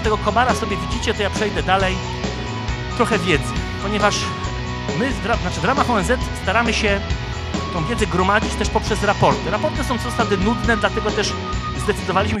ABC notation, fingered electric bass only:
X:1
M:4/4
L:1/8
Q:1/4=136
K:E
V:1 name="Fingered electric bass" clef=bass
B,,, E,,, E,,, B,,, E,,, E,,, A,,,2 | B,,,2 B,,, A,, B,,, B,,, A,,, B,, | F,, B,,, B,,, F,, B,,, B,,, F,,2 | E,,,2 E,,, C,, E,,, E,,, C,, E,, |
B,,, E,,, E,,, B,,, E,,, E,,, C,,2 | B,,,2 B,,, A,, B,,, B,,, A,,, B,, | F,, B,,, B,,, F,, B,,, B,,, F,,2 |]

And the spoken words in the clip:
tego komara sobie widzicie, to ja przejdę dalej. Trochę wiedzy, ponieważ my, znaczy w ramach ONZ staramy się tą wiedzę gromadzić też poprzez raporty. Raporty są co zasady nudne, dlatego też zdecydowaliśmy